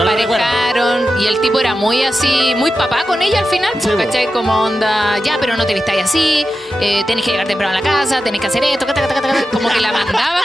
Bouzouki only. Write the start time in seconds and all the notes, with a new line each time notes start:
0.04 D3 A3 F#4
0.23 D3 A3 F#4
0.31 A2 D3 A3 F#4
0.50 A2 D3 A3 F#4
0.60 D3 A3 F#4
0.79 D3 A3 F#4
0.88 A2 D3 A3 F#4
1.06 G2 D3 B3 G4
1.17 D3 B3 G4
1.36 D3 B3 G4
1.45 G2 D3 B3 G4
1.63 G2 D3 B3 G4
1.73 D3 B3 G4
1.92 D3 B3 G4
2.00 G2 D3 B3 G4
2.19 G2 D3 B3 G4
2.29 D3 B3 G4
2.47 D3 B3 G4
2.56 G2 D3 B3 G4
2.74 G2 D3 B3 G4
2.83 D3 B3 G4
3.03 D3 B3 G4
3.12 G2 D3 B3 G4
3.30 A2 D3 A3 F#4
3.40 D3 A3 F#4
3.59 D3 A3 F#4
3.69 A2 D3 A3 F#4
3.86 A2 D3 A3 F#4
3.97 D3 A3 F#4
4.17 D3 A3 F#4
4.25 A2 D3 A3 F#4
4.44 G2 D3 B3 G4
4.54 D3 B3 G4
4.73 D3 B3 G4
4.82 G2 D3 B3 G4
5.00 G2 D3 B3 G4
5.10 D3 B3 G4
5.30 D3 B3 G4
5.38 G2 D3 B3 G4
5.58 A2 D3 A3 F#4
5.67 D3 A3 F#4
5.86 D3 A3 F#4
5.94 A2 D3 A3 F#4
6.13 A2 D3 A3 F#4
6.23 D3 A3 F#4
6.42 D3 A3 F#4
6.51 A2 D3 A3 F#4
6.70 A2 D3 B3 F#4
6.90 A2 D3 B3 F#4
7.08 A2 D3 B3 F#4
7.26 A2 D3 B3 F#4
7.46 A2 D3 B3 F#4
7.64 A2 D3 B3 F#4
7.82 G2 E3 C4 E4
8.02 G2 E3 C4 E4
8.19 G2 E3 C4 E4
8.38 G2 E3 C4 E4
8.58 G2 E3 C4 E4
8.76 G2 E3 C4 E4
8.95 G2 D3 B3 D4
9.15 G2 D3 B3 D4
9.33 G2 D3 B3 D4
9.51 G2 D3 B3 D4
9.71 G2 D3 B3 D4
9.89 G2 D3 B3 D4
10.06 G2 E3 C4